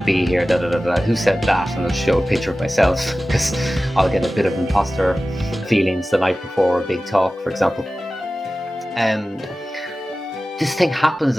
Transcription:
Already playing: string section A4 F5 G5 A5, lead electric guitar G5
0.04 picked electric bass A1, clean electric guitar A2 F3, twelve-string acoustic guitar A2 F3 G3 C4 F4 A4
0.26 clean electric guitar A2 F3, twelve-string acoustic guitar G3 C4 F4 A4, kick, ride
0.38 snare
0.49 clean electric guitar A2 F3, snare, ride
0.72 clean electric guitar A2 F3, ride
0.96 picked electric bass A1, twelve-string acoustic guitar A2 F3 G3 C4 F4 A4, clean electric guitar A2 F3, lead electric guitar D5, kick, ride
1.20 clean electric guitar A2 F3, twelve-string acoustic guitar G3 C4 F4 A4, lead electric guitar E5, snare, ride
1.33 lead electric guitar F5
1.42 clean electric guitar A2 F3 G3, twelve-string acoustic guitar G3 C4 F4, lead electric guitar A5, kick, snare, ride
1.46 twelve-string acoustic guitar A4
1.66 picked electric bass B1, clean electric guitar A2 F3 G3, lead electric guitar F5, ride
1.88 picked electric bass C2, twelve-string acoustic guitar C3 E3 G3 C4 E4 B4, clean electric guitar C3 E3 G3, string section B4 E5, lead electric guitar G5, kick, ride
2.12 clean electric guitar C3 E3, twelve-string acoustic guitar G3 C4 E4 B4, kick, ride
2.25 snare
2.35 clean electric guitar C3 E3, snare, ride
2.59 clean electric guitar C3 E3, twelve-string acoustic guitar G3 C4 E4 B4, ride
2.82 picked electric bass C2, twelve-string acoustic guitar C3 E3 G3 C4 E4 B4, clean electric guitar C3 E3, kick, snare
3.06 clean electric guitar C3 E3, twelve-string acoustic guitar G3 C4 E4 B4, snare
3.18 snare
3.29 picked electric bass D2, clean electric guitar C3 E3 G3, twelve-string acoustic guitar G3 C4 E4 B4, kick, snare
3.52 picked electric bass C2, clean electric guitar C3 E3 G3, twelve-string acoustic guitar G3 C4 E4 B4, snare
3.64 snare
3.75 picked electric bass C2, twelve-string acoustic guitar C3 E3 G3 C4 E4 B4, clean electric guitar C3, string section G4 E5 G5, kick, crash
3.99 picked electric bass C2, clean electric guitar E3, kick, snare, open hi-hat
4.21 clean electric guitar G3, twelve-string acoustic guitar G3 C4 E4, snare, open hi-hat
4.25 twelve-string acoustic guitar B4
4.45 twelve-string acoustic guitar G3 C4 E4 B4, clean electric guitar B3, open hi-hat
4.67 picked electric bass C2, twelve-string acoustic guitar C3 E3 G3 E4 B4, clean electric guitar G4, kick, open hi-hat
4.91 clean electric guitar B3, open hi-hat
5.14 picked electric bass C2, clean electric guitar E3, twelve-string acoustic guitar G3 E4 B4, kick
5.37 picked electric bass A1, clean electric guitar G3, kick
5.52 snare
5.61 twelve-string acoustic guitar D3 A3 D4 F#4 A4, string section A4 D5 F#5 D6, lead electric guitar D5
5.87 twelve-string acoustic guitar D4 F#4 A4
6.10 twelve-string acoustic guitar A3 D4 F#4 A4
6.32 twelve-string acoustic guitar D4 F#4 A4, lead electric guitar B4
6.57 twelve-string acoustic guitar G3 D4 G4 B4, string section B4 G5
7.02 twelve-string acoustic guitar G3 D4 G4 B4
7.49 twelve-string acoustic guitar C3 E3 G3 C4 E4 C5, string section G4 C5 E5 C6, lead electric guitar C5
7.73 twelve-string acoustic guitar G3 C4 E4 C5
7.86 lead electric guitar D5
7.98 twelve-string acoustic guitar G3 C4 E4 C5, lead electric guitar E5
8.10 lead electric guitar F#5
8.20 twelve-string acoustic guitar A3 C4 F4 A4, string section C4 A4 F5, lead electric guitar F5
8.44 twelve-string acoustic guitar C3 F3 A3 C4 F4 A4
8.90 twelve-string acoustic guitar A3 C4 F4 A4
9.38 twelve-string acoustic guitar D3 A3 D4 F#4 A4, string section A4 D5 F#5 D6, lead electric guitar D5
9.61 twelve-string acoustic guitar D4 F#4 A4
9.86 twelve-string acoustic guitar A3 D4 F#4 A4
10.09 twelve-string acoustic guitar D4 F#4 A4, lead electric guitar F#5
10.31 twelve-string acoustic guitar G3 D4 G4 B4, string section B4 G5
10.37 lead electric guitar G5
10.80 twelve-string acoustic guitar G3 D4 G4 B4
11.07 lead electric guitar A5

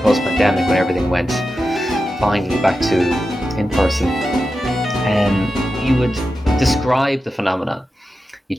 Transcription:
0.06 upright bass E2, hollow-body jazz guitar D3 A3 C4 F#4 A4, upright piano C4 D4 E4 F#4 A4, fiddle E5, kick, snare, hi-hat pedal
0.25 snare
0.36 upright bass F#2, hollow-body jazz guitar C3 E3 A3 C4 E4 F#4, fiddle F#5, brush sweep, kick, snare
0.56 hollow-body jazz guitar C4, fiddle F#5
0.67 hollow-body jazz guitar C3 E3 A3 E4 F#4, upright piano A3 C4 E4 F#4 A4, kick, snare, hi-hat pedal
0.97 upright bass B1, hollow-body jazz guitar B2 F#3 A3 D#4 F#4, brush sweep, kick, snare
1.28 hollow-body jazz guitar B2 F#3 A3 D#4 F#4, fiddle D#5, kick, snare, hi-hat pedal
1.46 snare
1.57 upright bass E2, hollow-body jazz guitar E3 B3 D4 E4 G4, fiddle G5, brush sweep, kick, snare
1.75 hollow-body jazz guitar F#4, fiddle A5
1.87 hollow-body jazz guitar E3 B3 D4 E4, upright piano G3 B3 D4 E4 G4, fiddle G5, kick, snare, hi-hat pedal
1.92 hollow-body jazz guitar G4
2.06 hollow-body jazz guitar D4, fiddle F#5, snare
2.19 upright bass B1, hollow-body jazz guitar E3 B3 D4 G4, brush sweep, kick, snare
2.49 hollow-body jazz guitar E3 B3 D4 G4, fiddle E5, kick, snare, hi-hat pedal
2.68 hollow-body jazz guitar D4, fiddle F#5, snare
2.80 upright bass A1, hollow-body jazz guitar E3 G3 C#4 E4 A4, fiddle G5, brush sweep, kick, snare
3.00 hollow-body jazz guitar F#4, fiddle A5
3.10 upright bass A1, hollow-body jazz guitar E3 G3 C#4 E4 A4, upright piano A3 B3 C#4 E4 G4, fiddle G5, kick, snare, hi-hat pedal
3.29 hollow-body jazz guitar C#4, fiddle F#5, snare
3.41 upright bass B1, hollow-body jazz guitar E3 G3 C#4 E4 A4, brush sweep, kick, snare
3.71 upright bass C#2, hollow-body jazz guitar E3 G3 A3 C#4 E4 A4, fiddle C#5, kick, snare, hi-hat pedal
4.02 upright bass D2, hollow-body jazz guitar D3 A3 C4 F#4 A4, fiddle E5, brush sweep, kick, snare
4.20 upright piano A3 C4 D4 E4 F#4, hollow-body jazz guitar D4
4.24 fiddle F#5
4.32 hollow-body jazz guitar D3 A3 C4 F#4 A4, kick, snare, hi-hat pedal
4.38 fiddle E5
4.51 hollow-body jazz guitar B3, fiddle D5, snare
4.63 upright bass B1, hollow-body jazz guitar B2 F#3 A3 B3 D#4 F#4, brush sweep, kick, snare
4.67 fiddle F#5
4.83 hollow-body jazz guitar A3, fiddle D#5
4.93 hollow-body jazz guitar B2 F#3 A3 D#4 F#4, upright piano A3 B3 D#4 F#4 A4, kick, snare, hi-hat pedal
5.14 hollow-body jazz guitar A3, fiddle D#5
5.25 upright bass A1, hollow-body jazz guitar E3 G3 A3 C#4 E4 A4, fiddle C#5, brush sweep, kick, snare
5.55 upright bass A1, hollow-body jazz guitar E3 G3 C#4 E4 A4, kick, snare, hi-hat pedal
5.72 upright piano B3 C#4 E4 G4 A4, snare
5.86 upright bass B1, hollow-body jazz guitar E3 G3 C#4 E4 A4, brush sweep, kick, snare
6.16 upright bass C#2, hollow-body jazz guitar E3 G3 C#4 E4 A4, kick, snare, hi-hat pedal
6.35 snare
6.45 upright bass D2, hollow-body jazz guitar D3 A3 C4 D4 F#4 A4, upright piano C4 D4 E4 F#4 A4, fiddle F#5, kick, snare
6.64 upright bass D2, hollow-body jazz guitar D3 A3 C4 D4 F#4 A4, upright piano C4 D4 E4 F#4 A4, fiddle F#5, kick, snare, crash

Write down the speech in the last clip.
post pandemic, when everything went finally back to in person, um, you would describe the phenomena. You